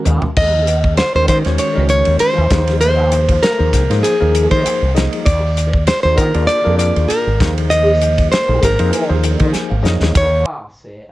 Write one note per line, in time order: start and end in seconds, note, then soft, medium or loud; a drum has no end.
0.00 0.28 D#3 medium
0.00 0.28 G#3 medium
0.00 0.28 C#4 medium
0.00 0.28 F#4 medium
0.00 0.28 A#4 medium
0.05 0.20 D#2 medium
0.05 floor tom medium
0.05 hi-hat pedal medium
0.22 muted fretless electric bass stroke soft
0.22 floor tom medium
0.37 0.99 D#2 medium
0.37 0.97 D#5 loud
0.37 kick loud
0.37 crash medium
0.67 hi-hat pedal medium
0.67 ride medium
0.84 kick medium
0.97 1.15 C5 medium
0.97 snare loud
0.97 hi-hat pedal medium
0.97 ride medium
1.15 1.26 D#2 medium
1.15 1.40 D#3 medium
1.15 1.40 G#3 medium
1.15 1.40 C#4 medium
1.15 1.41 F#4 medium
1.15 1.40 A#4 medium
1.15 1.28 C5 medium
1.28 1.42 D#3 medium
1.28 1.37 C5 medium
1.28 kick medium
1.28 snare soft
1.28 hi-hat pedal medium
1.28 ride medium
1.45 1.57 D#2 medium
1.45 1.70 D#3 medium
1.45 1.71 G#3 medium
1.45 1.71 C#4 medium
1.45 1.71 F#4 medium
1.45 1.71 C#5 medium
1.45 snare soft
1.45 ride medium
1.58 1.89 C#5 loud
1.58 hi-hat pedal medium
1.58 ride medium
1.75 2.01 C#2 medium
1.75 2.38 D#3 medium
1.75 2.38 G#3 medium
1.75 2.38 C#4 medium
1.75 2.39 F#4 medium
1.75 2.39 A#4 medium
1.89 2.20 C#5 medium
1.89 hi-hat pedal medium
1.89 ride medium
2.05 2.18 D#2 medium
2.05 ride medium
2.19 2.79 C5 medium
2.19 muted fretless electric bass stroke soft
2.19 hi-hat pedal medium
2.19 ride medium
2.38 2.49 D#2 medium
2.50 3.38 D#2 medium
2.50 3.40 F3 medium
2.50 3.40 A#3 medium
2.50 3.40 D#4 medium
2.50 3.40 G#4 medium
2.50 3.40 C5 medium
2.50 kick medium
2.50 snare loud
2.50 hi-hat pedal medium
2.50 ride medium
2.67 snare soft
2.67 ride medium
2.81 3.44 C5 medium
2.81 hi-hat pedal medium
2.81 ride medium
3.12 hi-hat pedal medium
3.12 ride medium
3.29 kick medium
3.29 ride medium
3.43 4.00 A#4 medium
3.43 snare loud
3.43 hi-hat pedal medium
3.43 ride medium
3.59 3.71 D#2 medium
3.59 3.84 F3 medium
3.59 3.84 A#3 medium
3.59 3.84 D#4 medium
3.59 3.84 G#4 medium
3.59 3.84 C5 medium
3.73 3.87 C2 medium
3.73 kick medium
3.73 snare soft
3.73 hi-hat pedal medium
3.73 ride medium
3.90 4.01 G#2 medium
3.90 4.15 F3 medium
3.90 4.15 A#3 medium
3.90 4.15 D#4 medium
3.90 4.15 G#4 medium
3.90 4.15 C5 medium
3.90 snare soft
3.90 ride medium
4.03 4.48 G#4 medium
4.03 hi-hat pedal medium
4.03 ride medium
4.20 4.46 D#2 medium
4.20 4.83 F3 medium
4.20 4.83 A#3 medium
4.20 4.84 D#4 medium
4.20 4.84 G#4 medium
4.20 4.84 A#4 medium
4.35 hi-hat pedal medium
4.35 ride medium
4.51 4.62 D#3 medium
4.51 4.93 C5 medium
4.51 kick medium
4.51 ride medium
4.66 muted fretless electric bass stroke soft
4.66 hi-hat pedal medium
4.66 ride medium
4.82 5.06 C2 medium
4.95 5.26 F3 medium
4.95 5.26 A#3 medium
4.95 5.26 D#4 medium
4.95 5.26 G#4 medium
4.95 5.26 D#5 medium
4.95 snare loud
4.95 hi-hat pedal medium
4.95 ride medium
5.13 ride medium
5.25 5.89 D#2 loud
5.25 5.87 D5 medium
5.25 kick loud
5.25 hi-hat pedal medium
5.25 ride medium
5.57 hi-hat pedal medium
5.57 ride medium
5.73 kick medium
5.87 6.02 C5 medium
5.87 snare loud
5.87 hi-hat pedal medium
5.87 ride medium
6.03 6.15 D#2 medium
6.03 6.29 A#3 medium
6.03 6.29 D4 medium
6.03 6.29 F4 medium
6.03 6.29 G#4 medium
6.03 6.18 C5 medium
6.03 6.29 C5 medium
6.17 6.31 D#3 medium
6.17 6.49 A#4 medium
6.17 kick medium
6.17 hi-hat pedal medium
6.17 ride medium
6.34 6.46 D#2 medium
6.34 6.59 A#3 medium
6.34 6.59 D4 medium
6.34 6.59 F4 medium
6.34 6.59 G#4 medium
6.34 6.59 D5 medium
6.34 ride medium
6.47 6.77 D5 loud
6.47 hi-hat pedal medium
6.47 ride medium
6.64 6.90 F2 medium
6.64 7.28 A#3 medium
6.64 7.28 D4 medium
6.64 7.28 F4 medium
6.64 7.28 G#4 medium
6.64 7.28 A#4 medium
6.79 7.10 D5 medium
6.79 hi-hat pedal medium
6.79 ride medium
6.96 7.07 D#2 medium
6.96 ride medium
7.08 7.53 A#4 medium
7.08 muted fretless electric bass stroke soft
7.08 hi-hat pedal medium
7.08 ride medium
7.27 7.38 G#1 medium
7.40 8.27 D#2 loud
7.40 8.29 F3 medium
7.40 8.29 A#3 medium
7.40 8.29 D#4 medium
7.40 8.29 G#4 medium
7.40 8.29 C5 medium
7.40 kick loud
7.40 snare loud
7.40 hi-hat pedal medium
7.40 ride medium
7.58 ride medium
7.70 8.31 D#5 loud
7.70 hi-hat pedal medium
7.70 ride medium
8.01 hi-hat pedal medium
8.01 ride medium
8.18 kick medium
8.18 ride medium
8.32 8.63 C5 medium
8.32 snare loud
8.32 hi-hat pedal medium
8.32 ride medium
8.48 8.60 A#1 medium
8.48 8.73 F3 medium
8.48 8.73 A#3 medium
8.48 8.74 D#4 medium
8.48 8.74 G#4 medium
8.48 8.74 A#4 medium
8.62 8.76 G#1 medium
8.62 9.82 A#4 medium
8.62 kick medium
8.62 snare soft
8.62 hi-hat pedal medium
8.62 ride medium
8.79 8.90 F2 medium
8.79 9.04 F3 medium
8.79 9.04 A#3 medium
8.79 9.04 D#4 medium
8.79 9.04 G#4 medium
8.79 9.04 C5 medium
8.79 ride medium
8.93 hi-hat pedal medium
8.93 ride medium
9.09 9.34 D#2 medium
9.09 9.73 F3 medium
9.09 9.73 A#3 medium
9.09 9.73 D#4 medium
9.09 9.73 G#4 medium
9.09 9.73 C5 medium
9.23 hi-hat pedal medium
9.23 ride medium
9.40 9.51 D#3 medium
9.40 kick medium
9.40 ride medium
9.53 9.69 G#5 medium
9.53 muted fretless electric bass stroke soft
9.53 snare medium
9.53 hi-hat pedal medium
9.70 9.82 G#1 medium
9.70 9.83 F5 medium
9.83 9.99 F2 medium
9.83 10.15 F3 medium
9.83 10.14 A#3 medium
9.83 10.15 D#4 medium
9.83 10.15 G#4 medium
9.83 10.12 C#5 medium
9.83 10.15 D#5 loud
9.83 snare medium
9.83 hi-hat pedal medium
10.01 10.13 D#2 medium
10.01 snare medium
10.15 10.46 D#2 medium
10.15 10.46 C#5 medium
10.15 kick loud
10.15 hi-hat pedal medium
10.15 ride medium